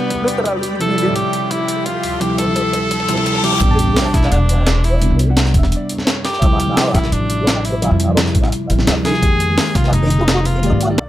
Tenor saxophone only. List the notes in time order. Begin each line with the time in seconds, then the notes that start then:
Already playing: B3
0.81 A4
1.16 G4
1.51 E4
1.86 F4
2.21 G4
2.38 A4
3.44 G4
4.14 E4
4.32 D4
4.84 E4
6.24 G4
6.95 E4
7.12 D4
7.65 E4
9.05 G#4
9.76 F4
9.93 D#4
10.46 F4